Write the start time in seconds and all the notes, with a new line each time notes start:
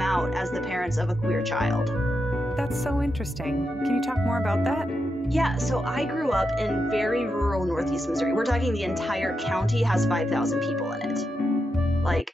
Already playing: B1 B4
0.17 B3 D4 F#4 A4
0.52 B3 D4 F#4 A4
0.87 A1
1.23 A3 D4 E4 A4 C#5
1.60 A1 A3 C#4 E4 A4 D5
1.78 C#5
1.86 C#5
1.94 B1 B4
2.32 B3 D4 F#4 A4
2.51 A1
2.70 B1 B3 D4 F#4 A4
2.89 C#2
3.07 D2
3.40 C#4 D5
3.45 D4 F#4 A4
3.66 F#5
3.78 C#4 D4 F#4 A4 F#5
4.16 F#2 E5
4.53 C#4 E4 F#4 A4
4.88 C#4 E4 F#4 A4
5.24 B1
5.58 B3 F#4 D5
5.62 D4 A4
5.82 F#5
5.94 B3 D4 F#4 A4 D5
6.29 A1 E5
6.68 C#4 E4 G4 A4 F#5
6.88 E5
7.04 C#4 E4 G4 A4 D5
7.25 C#5
7.41 D2
7.77 C#4 D4 F#4 A4 D5
8.14 C#4 D4 F#4 A4 E5
8.34 D5
8.50 E2
8.87 B3 D4 E4 G#4 E5
9.22 B3 D4 E4 G#4 F#5
9.43 E5
9.59 A1
9.94 A3 C#4 E4 G4 C#5
10.30 A3 C#4 E4 G4 D5
10.51 C#5
10.67 D5
10.73 C#5
10.82 D5
11.03 A3 C#4 D4 F#4
11.39 A3 C#4 D4 F#4
11.74 E1 D5
12.10 B3 D4 E4 G4 D5